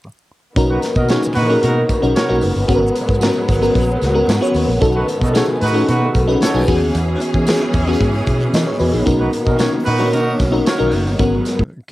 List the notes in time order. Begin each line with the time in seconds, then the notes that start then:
0.56 B1 D#3 A#3 B3 C#4 D#4 F#4 A#4, kick, closed hi-hat, tambourine
0.69 D#4 F#4 B4
0.82 snare, closed hi-hat, tambourine
0.95 B2 F#4 A#4 D#5, kick, tambourine
1.08 C#4 D#4 F#4 G#4 A#4 C#5, snare, closed hi-hat, tambourine
1.22 tambourine
1.35 A#2 D#4 F#4 B4, open hi-hat, tambourine
1.49 C#4 D#4 F#4 A#4
1.62 B2 D#4 F#4 A#4, closed hi-hat, tambourine
1.89 kick, closed hi-hat, tambourine
2.02 B1 C#4 D#4 F#4 A#4
2.15 F#4 A#4 C#5, snare, closed hi-hat, tambourine
2.29 B1 C#4 D#4 F#4 A#4
2.41 F#1, open hi-hat, tambourine
2.56 G1, tambourine
2.68 G#1 F#3 G#3 B3 C#4 F#4 G#4, kick, closed hi-hat, tambourine
2.75 A#4
2.95 closed hi-hat, tambourine
3.08 G#2, kick, tambourine
3.21 B3 C#4 F#4 A#4, snare, closed hi-hat, tambourine
3.35 tambourine
3.48 G#1, kick, open hi-hat, tambourine
3.61 B3 C#4 F#4 A#4, tambourine
3.75 A#1, kick, closed hi-hat, tambourine
4.01 C#2, snare, closed hi-hat, tambourine
4.14 B3 C#4 F#4 A#4
4.28 G#2, snare, closed hi-hat, tambourine
4.41 B3 C#4 F#4 C#5
4.54 D#2, open hi-hat, tambourine
4.68 A#1, tambourine
4.80 B1 D#3 A3 C#4 D#4 F#4 A4, kick, closed hi-hat, tambourine
4.94 D#4 F#4 B4
5.08 closed hi-hat, tambourine
5.21 B2 F#4 A4 D#5, kick, tambourine
5.34 C#4 D#4 F#4 G#4 A4 C#5, snare, closed hi-hat, tambourine
5.61 A2 D#4 F#4 B4, open hi-hat, tambourine
5.74 C#4 D#4 F#4 A4, tambourine
5.87 B2 D#4 F#4 B4, closed hi-hat, tambourine
6.14 B1, kick, closed hi-hat, tambourine
6.27 C#4 D#4 F#4 B4
6.41 F#4 A4 C#5, snare, closed hi-hat, tambourine
6.54 B1 C#4 D#4 F#4 G#4
6.67 E2 E3 B3 C#4 F#4 G#4, kick, open hi-hat, tambourine
6.81 D#2
6.95 E2, closed hi-hat, tambourine
7.20 closed hi-hat, tambourine
7.33 E3, kick, tambourine
7.46 B3 C#4 F#4 G#4, snare, closed hi-hat, tambourine
7.60 tambourine
7.73 E2, kick, open hi-hat, tambourine
7.87 B3 C#4 F#4 G#4, tambourine
8.01 G#2, kick, closed hi-hat, tambourine
8.26 B2, kick, closed hi-hat, tambourine
8.53 E3 A#4 D#5, snare, closed hi-hat, tambourine
8.67 G#4 C#5
8.79 E2 F#4 B4, open hi-hat, tambourine
8.92 A#1 D#4 G#4, tambourine
9.05 B1 D#3 A#3 C#4 D#4 F#4 A#4, kick, closed hi-hat, tambourine
9.19 D#4 F#4 B4
9.33 closed hi-hat, tambourine
9.45 B2 F#4 A#4 D#5, kick, tambourine
9.58 C#4 D#4 F#4 A#4 C#5, snare, closed hi-hat, tambourine
9.72 tambourine
9.85 A#2 D#4 F#4 B4, open hi-hat, tambourine
9.99 C#4 D4 F#4 C#5
10.06 D#4
10.12 B2 D#4 F#4 A#4, closed hi-hat, tambourine
10.39 B1, kick, snare, closed hi-hat, tambourine
10.52 C#4 D#4 F#4 A#4
10.66 F#4 A#4 C#5, snare, closed hi-hat, tambourine
10.78 B1 C#4 D#4 F#4 A#4
10.92 F#1, open hi-hat, tambourine
11.07 G1, tambourine
11.18 G#1 F#3 G#3 B3 C#4 F#4 A#4, kick, closed hi-hat, tambourine
11.45 snare, closed hi-hat, tambourine
11.59 G#2, kick